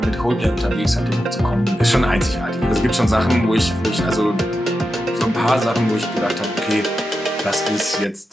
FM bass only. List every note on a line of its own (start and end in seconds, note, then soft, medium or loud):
0.03 0.21 A#1 loud
0.44 0.71 A#1 loud
0.85 1.21 A#2 medium
1.39 1.66 A#2 medium
1.80 1.89 A#2 medium
1.94 2.39 F1 loud
2.62 2.89 F1 loud
3.03 3.39 F2 medium
3.58 3.85 F2 medium
3.98 4.16 A1 loud
4.39 4.57 A#1 loud
4.80 5.07 A#1 loud
5.21 5.57 A#2 medium
5.76 6.03 A#2 medium
6.17 6.35 D2 loud
6.57 6.75 D#2 loud
6.99 7.26 D#2 loud
7.39 7.75 D#3 medium
7.93 8.04 D#3 loud